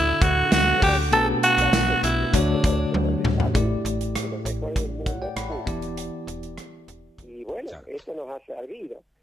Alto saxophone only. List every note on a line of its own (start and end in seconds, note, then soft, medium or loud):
0.00 0.24 E4 loud
0.23 0.52 F#4 loud
0.53 0.81 F#4 loud
0.83 0.97 G4 medium
1.13 1.27 A4 loud
1.43 2.00 F#4 loud
2.04 2.36 E4 medium
2.34 2.95 D4 medium